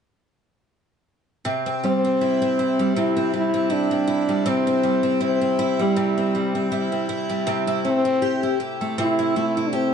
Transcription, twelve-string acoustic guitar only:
1.45 2.95 C3 medium
1.66 2.04 C4 medium
1.83 2.79 G3 soft
2.05 2.41 C4 medium
2.21 2.59 E4 medium
2.42 3.16 C4 medium
2.59 3.69 E4 medium
2.79 3.33 G3 medium
2.96 4.44 C3 medium
3.17 3.53 C4 medium
3.33 4.28 G3 soft
3.54 3.91 C4 soft
3.70 4.07 E4 medium
3.91 4.67 C4 soft
4.08 5.20 E4 medium
4.29 4.83 G3 soft
4.46 5.95 C3 medium
4.67 5.03 C4 medium
4.83 5.79 G3 medium
5.03 5.41 C4 medium
5.21 5.58 E4 medium
5.42 6.17 C4 medium
5.59 6.71 E4 medium
5.79 6.34 G3 medium
5.96 7.45 C3 medium
6.18 6.55 C4 soft
6.35 7.29 G3 soft
6.55 6.92 C4 soft
6.72 7.09 E4 medium
6.92 7.67 C4 medium
7.09 7.67 E4 medium
7.29 7.84 G3 medium
7.47 8.97 C3 medium
7.67 8.04 E4 medium
7.85 8.80 A3 medium
8.05 8.42 E4 medium
8.22 8.60 G4 medium
8.43 9.18 E4 medium
8.60 9.72 G4 medium
8.81 9.35 A3 medium
8.98 9.93 C3 medium
9.19 9.56 E4 medium
9.36 9.93 A3 medium
9.57 9.93 E4 medium
9.73 9.93 G4 medium

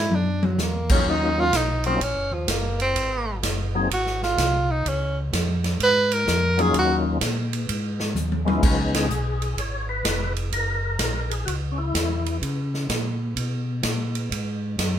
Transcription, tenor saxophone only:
0.00 0.16 E4 medium
0.15 0.47 D4 medium
0.45 0.63 F#3 medium
0.62 0.91 A#3 medium
0.91 1.12 C#4 medium
1.10 1.41 D#4 medium
1.40 1.58 F4 loud
1.56 1.86 D#4 medium
1.86 2.05 C4 medium
2.03 2.35 C#4 medium
2.33 2.53 F3 medium
2.51 2.81 A#3 medium
2.82 3.40 C4 medium
3.93 4.21 F#4 medium
4.24 4.72 F4 medium
4.71 4.90 D#4 medium
4.89 5.18 C#4 medium
5.83 6.15 B4 loud
6.14 6.63 A#4 loud
6.61 6.75 G#4 medium
6.79 6.96 F#4 medium

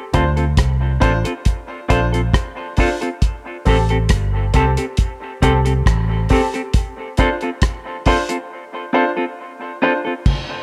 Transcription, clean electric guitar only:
0.14 0.24 C4 medium
0.14 0.24 F4 medium
0.14 0.24 A4 medium
0.37 0.45 C4 soft
0.37 0.44 F4 soft
0.37 0.44 A4 medium
1.01 1.11 C4 medium
1.01 1.12 F4 medium
1.01 1.12 A4 medium
1.25 1.33 C4 soft
1.25 1.32 F4 soft
1.25 1.32 A4 medium
1.89 1.99 C4 medium
1.89 2.00 F4 medium
1.89 2.00 A4 loud
2.13 2.21 C4 soft
2.13 2.21 F4 medium
2.13 2.20 A4 medium
2.79 2.88 C4 medium
2.79 2.89 F4 medium
2.79 2.89 A4 medium
3.01 3.09 C4 soft
3.01 3.09 F4 soft
3.01 3.08 A4 medium
3.67 3.77 C4 medium
3.67 3.77 G4 medium
3.67 3.77 A4 medium
3.90 3.98 C4 soft
3.90 3.97 G4 medium
3.90 3.97 A4 medium
4.55 4.64 C4 medium
4.55 4.65 G4 medium
4.55 4.65 A4 medium
4.77 4.85 C4 soft
4.77 4.85 G4 medium
4.77 4.84 A4 medium
5.42 5.52 C4 medium
5.42 5.52 G4 medium
5.42 5.53 A4 medium
5.65 5.73 C4 soft
5.65 5.73 G4 soft
5.65 5.72 A4 medium
6.31 6.40 C4 medium
6.31 6.41 G4 medium
6.31 6.41 A4 medium
6.54 6.61 C4 soft
6.54 6.61 G4 medium
6.54 6.61 A4 medium
7.19 7.28 C4 medium
7.19 7.29 F4 medium
7.19 7.29 A4 loud
7.42 7.49 C4 soft
7.42 7.49 F4 soft
7.42 7.49 A4 medium
8.06 8.16 C4 medium
8.06 8.16 F4 medium
8.06 8.17 A4 medium
8.29 8.37 C4 soft
8.29 8.36 F4 soft
8.29 8.36 A4 medium
8.93 9.04 C4 medium
8.93 9.04 F4 medium
8.93 9.04 A4 medium
9.17 9.25 C4 soft
9.17 9.24 F4 soft
9.17 9.24 A4 medium
9.82 9.92 C4 medium
9.82 9.92 F4 medium
9.82 9.93 A4 medium
10.05 10.13 C4 soft
10.05 10.13 F4 soft
10.05 10.12 A4 medium

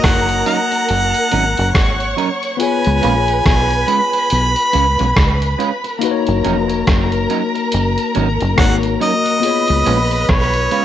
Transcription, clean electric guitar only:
0.46 0.57 F#3 medium
0.46 0.57 C#4 loud
0.46 0.57 D#4 medium
0.46 0.58 A#4 medium
0.71 muted clean electric guitar stroke medium
1.31 1.42 F#3 medium
1.31 1.43 C#4 medium
1.31 1.43 D#4 loud
1.31 1.43 A#4 loud
1.57 muted clean electric guitar stroke soft
2.16 2.28 F#3 medium
2.16 2.28 C#4 loud
2.16 2.28 D#4 medium
2.16 2.28 A#4 loud
3.02 3.13 G#3 medium
3.02 3.13 C#4 medium
3.02 3.14 F4 loud
3.02 3.14 B4 loud
3.87 3.99 G#3 medium
3.87 3.99 C#4 medium
3.87 3.99 F4 medium
3.87 3.99 B4 medium
4.13 muted clean electric guitar stroke soft
4.73 4.84 G#3 medium
4.73 4.84 C#4 medium
4.73 4.85 F4 medium
4.73 4.85 B4 medium
4.98 5.05 G#3 medium
4.98 5.05 C#4 medium
4.98 5.05 F4 medium
4.98 5.04 B4 medium
5.58 5.70 G#3 medium
5.58 5.70 C#4 medium
5.58 5.70 F4 medium
5.58 5.70 B4 loud
5.84 muted clean electric guitar stroke medium
6.44 6.55 F#3 medium
6.44 6.55 C#4 medium
6.44 6.56 D#4 loud
6.44 6.56 A#4 loud
7.29 7.41 F#3 medium
7.29 7.41 C#4 medium
7.29 7.41 D#4 medium
7.29 7.41 A#4 medium
7.55 muted clean electric guitar stroke soft
8.15 8.26 F#3 medium
8.15 8.26 C#4 loud
8.15 8.26 D#4 medium
8.15 8.27 A#4 medium
8.40 muted clean electric guitar stroke soft
9.00 9.11 F#3 medium
9.00 9.12 C#4 medium
9.00 9.12 D#4 loud
9.00 9.12 A#4 medium
9.85 9.97 G#3 medium
9.85 9.97 C#4 medium
9.85 9.97 F4 medium
9.85 9.97 B4 loud
10.71 10.82 G#3 medium
10.71 10.82 C#4 medium
10.71 10.83 F4 medium
10.71 10.83 B4 loud

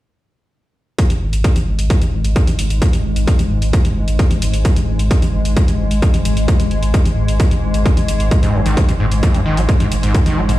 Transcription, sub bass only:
1.10 1.21 G#1 medium
1.21 1.32 G#1 medium
1.33 1.44 G#1 medium
1.56 1.66 G#1 medium
1.67 1.78 G#1 loud
1.79 1.90 G#1 medium
2.02 2.12 G#1 medium
2.13 2.24 G#1 loud
2.24 2.36 G#1 medium
2.47 2.58 G#1 medium
2.59 2.70 G#1 loud
2.70 2.81 G#1 medium
2.93 3.04 G#1 medium
3.05 3.16 G#1 medium
3.16 3.27 G#1 medium
3.39 3.50 G#1 medium
3.50 3.61 G#1 loud
3.62 3.73 G#1 medium
3.85 3.96 G#1 medium
3.96 4.07 G#1 loud
4.08 4.19 G#1 medium
4.31 4.41 G#1 medium
4.42 4.53 G#1 loud
4.53 4.65 G#1 medium
4.76 4.87 G#1 medium
4.88 4.99 G#1 loud
4.99 5.10 G#1 medium
5.22 5.33 G#1 medium
5.33 5.44 G#1 loud
5.45 5.56 G#1 medium
5.68 5.79 G#1 medium
5.79 5.90 G#1 loud
5.91 6.02 G#1 medium
6.14 6.24 G#1 medium
6.25 6.36 G#1 loud
6.37 6.48 G#1 medium
6.60 6.70 G#1 medium
6.71 6.82 G#1 loud
6.82 6.94 G#1 medium
7.05 7.16 G#1 medium
7.17 7.28 G#1 loud
7.28 7.39 G#1 medium
7.51 7.62 G#1 medium
7.63 7.74 G#1 loud
7.74 7.85 G#1 medium
7.97 8.08 G#1 medium
8.08 8.19 G#1 loud
8.20 8.31 G#1 medium
8.43 8.54 G#1 medium
8.54 8.65 G#1 loud
8.66 8.77 G#1 medium
8.89 8.99 G#1 medium
9.00 9.11 G#1 loud
9.12 9.23 G#1 medium
9.34 9.45 G#1 medium
9.46 9.57 G#1 loud
9.57 9.68 G#1 medium
9.80 9.91 G#1 medium
9.92 10.03 G#1 loud
10.03 10.14 G#1 medium
10.26 10.37 G#1 medium
10.37 10.48 G#1 loud
10.49 10.58 G#1 medium

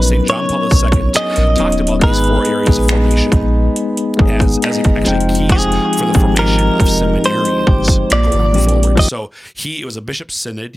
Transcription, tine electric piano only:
0.00 1.56 F#3 medium
0.00 1.57 B3 medium
0.00 1.58 C#4 medium
0.00 2.04 D4 medium
0.00 1.59 D#4 medium
0.00 2.04 A#4 loud
0.00 0.37 B4 medium
1.56 1.86 F#3 medium
1.56 1.87 B3 medium
1.56 1.88 C#4 medium
1.56 1.88 D#4 medium
1.56 1.88 C#5 medium
2.00 2.45 G#3 medium
2.00 2.46 B3 medium
2.00 2.46 D#4 medium
2.04 2.47 G#4 loud
2.65 3.69 G#3 medium
2.65 3.70 B3 medium
2.65 3.70 D#4 medium
2.69 3.71 G#4 medium
4.17 4.77 G#3 medium
4.17 4.78 B3 medium
4.17 4.78 D#4 medium
4.21 4.79 G#4 medium
5.04 5.92 F3 medium
5.04 5.92 G#3 medium
5.04 5.93 C4 medium
5.04 5.93 D#4 medium
5.08 5.94 G5 medium
6.12 7.31 F3 medium
6.12 7.32 G#3 medium
6.12 7.32 C4 medium
6.12 7.33 D#4 medium
6.16 7.33 G4 medium
8.52 8.82 F3 medium
8.52 8.83 G#3 medium
8.52 8.83 C4 medium
8.52 8.84 D4 medium
8.56 8.84 G4 medium
8.95 9.09 F3 medium
8.95 9.09 A#3 medium
8.95 9.09 D#4 medium
9.00 9.09 G4 medium

